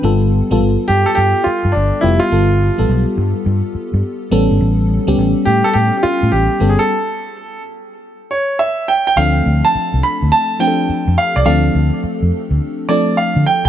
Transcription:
X:1
M:4/4
L:1/16
Q:"Swing 16ths" 1/4=105
K:Ddor
V:1 name="Grand piano"
z6 G A G2 F2 D2 E F- | F4- F z8 z3 | z6 G A G3/2 G/2 F2 G2- G/2 ^G/2 A- | A4- A z4 z ^c2 e2 g g |
f3 a3 b2 a2 g4 f d | f4 z6 d2 f2 g g |]
V:2 name="FM electric piano"
[G,B,FA]2 z [G,B,FA]4- [G,B,FA] z6 [G,B,FG] z | [G,B,FA]2 z [G,B,FA]4- [G,B,FA] z6 [G,B,^CA]2- | [G,B,^CA]2 z [G,B,CG]4- [G,B,CG] z6 [G,B,CA] z | z16 |
[F,A,CDA]4- [F,A,CDA] z4 z [F,A,CDGA]4 z2 | [F,A,CDA]4- [F,A,CDA] z4 z [F,A,CDA]4 z2 |]
V:3 name="Fingered electric bass" clef=bass
G,,,3 A,,, G,,, z G,, z G,, z2 G,, G,,, z F,,, z | G,,,3 A,,, B,,, z G,, z G,, z2 G,, z2 A,,, G,,, | A,,,3 ^C,, A,,, z A,, z A,, z2 A,, A,,, z G,,, z | z16 |
D,,2 D,, z2 C,, z D,, z4 z F,, z C,, | D,,2 D,, z2 F,, z D,, z4 z D, z B,,, |]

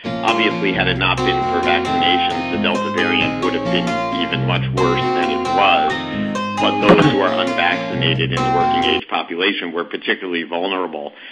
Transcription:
X:1
M:4/4
L:1/8
Q:1/4=134
K:Bbm
V:1 name="Cuban tres"
z F2 z2 C2 F | C2 E2 c A2 D- | D F2 z2 C2 F | C2 E2 c A2 D- |
D F2 z2 C2 F |]
V:2 name="Steel-string acoustic guitar"
[F,B,DF] [B,DF] [F,B,DF]2 z [B,CG] [C,E,B,CG] [B,CG] | [C,E,=A,CF] [A,CF] [C,E,A,CF]2 z [CE_A] [E,_A,CEA] [CEA] | [F,B,DF] [B,DF] [F,B,DF]2 z [B,CG] [C,E,B,CG] [B,CG] | [C,E,=A,CF] [A,CF] [C,E,A,CF]2 z [CE_A] [E,_A,CEA] [CEA] |
[F,B,DF] [B,DF] [F,B,DF]2 z [B,CG] [C,E,B,CG] [B,CG] |]
V:3 name="Upright bass" clef=bass
B,,,3 C,,3 F,,2- | F,,3 A,,3 B,,,2- | B,,,3 C,,3 F,,2- | F,,3 A,,3 B,,,2- |
B,,,3 C,,3 F,,2 |]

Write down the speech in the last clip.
Obviously, had it not been for vaccinations, the Delta variant would have been even much worse than it was. But those who are unvaccinated in the working age population were particularly vulnerable.